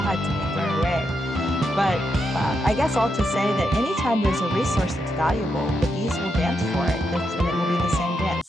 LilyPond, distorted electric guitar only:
\new Staff \with { instrumentName = "Distorted electric guitar" } { \clef bass \time 4/4 \key c \major \tempo 4 = 114 <g, d g>8 <d g>8 <g, d g>8 <c g c'>4 <g c'>8 <c g c'>8 <g c'>8 | c8 c'8 g'8 d'8 g8 d'8 g'8 d'8 | c8 c'8 g'8 d'8 g8 d'8 g'8 d'8 | f8 a8 e'8 c'8 f8 c'8 e'8 e,8 | }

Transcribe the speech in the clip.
had to be thrown away. But uh, I guess all to say that anytime there's a resource that's valuable, the bees will dance for it. That's and it will be the same dance.